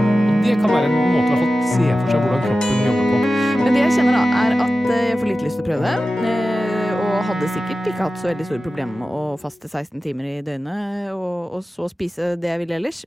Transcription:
Already playing: B2 G#3 D#4 F#4 A#4
0.00 F#3
0.67 A#3 D#4 F#4 A#4
0.87 B3
1.36 D#4
1.71 B2
1.75 F#3
2.07 A#2
2.42 G#2 G#4
2.46 G#3
2.61 B4
2.79 G#3
2.85 B3
3.23 C#4
3.59 B3 D#4 B4
4.41 B3
4.85 B4
5.76 B2 F#3
5.87 F#3
5.97 D#4
6.07 F#4
6.17 A#4

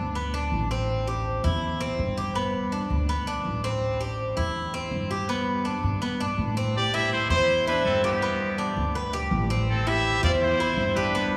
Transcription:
Already playing: D2 D4
0.15 B3
0.34 D4
0.52 A1
0.71 C4
1.07 G4
1.44 E2 E4
1.81 C4
1.99 G2
2.17 G4
2.35 B3
2.72 D4
2.90 D2
3.09 B3
3.27 D4
3.45 A1
3.64 C4
4.01 G4
4.37 E2 E4
4.74 C4
4.91 G2
5.11 G4
5.29 B3
5.65 D4
5.83 G2
6.02 B3
6.20 D4
6.38 A2
6.57 C4
6.76 G4 D5
6.94 E4 G4 E5
7.13 E4 C5
7.29 E2 E4 C5
7.67 D4 E4 B4
7.85 G2 C4 A4
8.04 B3 G4
8.22 B3
8.58 D4
8.77 D2
8.95 B4
9.13 G4
9.31 A1
9.50 C4
9.70 C4 A4
9.87 E4 G4 E5
10.23 E2 F4 C5 D5
10.42 E4 C5
10.60 E4
10.77 G2
10.95 D4 G4 B4
11.15 B3

